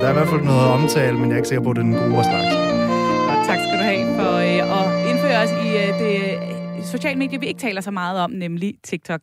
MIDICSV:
0, 0, Header, 1, 4, 480
1, 0, Start_track
1, 0, Key_signature, -2, "major"
1, 0, Tempo, 373367
1, 577, Time_signature, 3, 2, 24, 8
1, 3457, Tempo, 401070
1, 4417, Tempo, 442804
1, 10432, End_track
2, 0, Start_track
2, 0, Title_t, "Violin"
2, 0, Program_c, 0, 40
2, 98, Note_on_c, 0, 74, 111
2, 336, Note_off_c, 0, 74, 0
2, 350, Note_on_c, 0, 72, 83
2, 444, Note_off_c, 0, 72, 0
2, 578, Note_on_c, 0, 70, 104
2, 1518, Note_off_c, 0, 70, 0
2, 2471, Note_on_c, 0, 74, 102
2, 2704, Note_off_c, 0, 74, 0
2, 2728, Note_on_c, 0, 79, 115
2, 2967, Note_on_c, 0, 77, 127
2, 2986, Note_off_c, 0, 79, 0
2, 3222, Note_on_c, 0, 75, 124
2, 3242, Note_off_c, 0, 77, 0
2, 3460, Note_on_c, 0, 74, 127
2, 3478, Note_off_c, 0, 75, 0
2, 3689, Note_off_c, 0, 74, 0
2, 3699, Note_on_c, 0, 72, 127
2, 4165, Note_on_c, 0, 69, 127
2, 4183, Note_off_c, 0, 72, 0
2, 4430, Note_on_c, 0, 77, 127
2, 4446, Note_off_c, 0, 69, 0
2, 4884, Note_off_c, 0, 77, 0
2, 4891, Note_on_c, 0, 74, 127
2, 8606, Note_off_c, 0, 74, 0
2, 10432, End_track
3, 0, Start_track
3, 0, Title_t, "Grand piano"
3, 0, Program_c, 1, 0
3, 0, Control_c, 1, 64, 127
3, 0, Note_on_c, 1, 70, 62
3, 90, Note_on_c, 1, 41, 71
3, 122, Control_c, 1, 64, 0
3, 131, Note_off_c, 1, 70, 0
3, 320, Control_c, 1, 64, 127
3, 325, Note_off_c, 1, 41, 0
3, 327, Note_on_c, 1, 63, 53
3, 337, Note_on_c, 1, 65, 52
3, 341, Note_on_c, 1, 69, 61
3, 549, Note_off_c, 1, 63, 0
3, 554, Note_off_c, 1, 65, 0
3, 557, Note_off_c, 1, 69, 0
3, 572, Note_on_c, 1, 46, 70
3, 602, Control_c, 1, 64, 0
3, 811, Note_off_c, 1, 46, 0
3, 827, Note_on_c, 1, 62, 58
3, 829, Note_on_c, 1, 65, 54
3, 833, Note_on_c, 1, 70, 62
3, 837, Control_c, 1, 64, 127
3, 1041, Note_off_c, 1, 62, 0
3, 1042, Note_off_c, 1, 65, 0
3, 1045, Note_off_c, 1, 70, 0
3, 1065, Note_on_c, 1, 62, 63
3, 1070, Note_on_c, 1, 65, 57
3, 1070, Note_on_c, 1, 70, 65
3, 1278, Note_off_c, 1, 62, 0
3, 1281, Note_off_c, 1, 65, 0
3, 1281, Note_off_c, 1, 70, 0
3, 1298, Note_on_c, 1, 62, 49
3, 1303, Note_on_c, 1, 65, 48
3, 1310, Note_on_c, 1, 70, 56
3, 1511, Note_off_c, 1, 62, 0
3, 1514, Note_off_c, 1, 65, 0
3, 1518, Note_off_c, 1, 70, 0
3, 1535, Note_on_c, 1, 62, 49
3, 1542, Note_on_c, 1, 65, 54
3, 1550, Note_on_c, 1, 70, 61
3, 1747, Note_off_c, 1, 62, 0
3, 1749, Note_off_c, 1, 65, 0
3, 1751, Note_off_c, 1, 70, 0
3, 1766, Note_on_c, 1, 62, 55
3, 1768, Note_on_c, 1, 65, 60
3, 1771, Note_on_c, 1, 70, 68
3, 1982, Note_off_c, 1, 62, 0
3, 1984, Note_off_c, 1, 65, 0
3, 1985, Note_off_c, 1, 70, 0
3, 2012, Note_on_c, 1, 46, 74
3, 2038, Control_c, 1, 64, 0
3, 2223, Control_c, 1, 64, 127
3, 2256, Note_on_c, 1, 65, 65
3, 2493, Note_on_c, 1, 62, 69
3, 2637, Note_off_c, 1, 65, 0
3, 2744, Note_on_c, 1, 70, 63
3, 2878, Note_off_c, 1, 62, 0
3, 2973, Note_on_c, 1, 65, 84
3, 3125, Note_off_c, 1, 70, 0
3, 3219, Note_on_c, 1, 62, 78
3, 3361, Note_off_c, 1, 65, 0
3, 3416, Note_off_c, 1, 46, 0
3, 3460, Note_off_c, 1, 62, 0
3, 3463, Note_on_c, 1, 46, 98
3, 3485, Control_c, 1, 64, 0
3, 3690, Control_c, 1, 64, 127
3, 3690, Note_on_c, 1, 65, 93
3, 3932, Note_on_c, 1, 63, 97
3, 4070, Note_off_c, 1, 65, 0
3, 4173, Note_on_c, 1, 69, 83
3, 4320, Note_off_c, 1, 63, 0
3, 4419, Note_on_c, 1, 65, 79
3, 4561, Note_off_c, 1, 69, 0
3, 4665, Note_on_c, 1, 63, 73
3, 4801, Note_off_c, 1, 65, 0
3, 4859, Note_off_c, 1, 46, 0
3, 4896, Note_on_c, 1, 46, 77
3, 4902, Note_off_c, 1, 63, 0
3, 4925, Control_c, 1, 64, 0
3, 4972, Note_on_c, 1, 58, 76
3, 5049, Note_on_c, 1, 62, 65
3, 5122, Note_on_c, 1, 65, 71
3, 5140, Control_c, 1, 64, 127
3, 5200, Note_on_c, 1, 70, 77
3, 5277, Note_on_c, 1, 77, 76
3, 7810, Control_c, 1, 64, 0
3, 9367, Note_off_c, 1, 46, 0
3, 9405, Note_off_c, 1, 58, 0
3, 9444, Note_off_c, 1, 62, 0
3, 9480, Note_off_c, 1, 65, 0
3, 9519, Note_off_c, 1, 70, 0
3, 9558, Note_off_c, 1, 77, 0
3, 10432, End_track
4, 0, Start_track
4, 0, Title_t, "Cello"
4, 0, Program_c, 2, 42
4, 99, Note_on_c, 2, 65, 80
4, 576, Note_off_c, 2, 65, 0
4, 583, Note_on_c, 2, 62, 71
4, 1753, Note_off_c, 2, 62, 0
4, 2010, Note_on_c, 2, 53, 80
4, 4611, Note_off_c, 2, 53, 0
4, 4898, Note_on_c, 2, 53, 93
4, 8609, Note_off_c, 2, 53, 0
4, 10432, End_track
0, 0, End_of_file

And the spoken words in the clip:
Der er i hvert fald noget omtale, men jeg er ikke sikker på, at det er den gode af slagsen. Godt, tak skal du have for øh, at indføre os i øh, det øh, sociale medier, vi ikke taler så meget om, nemlig TikTok.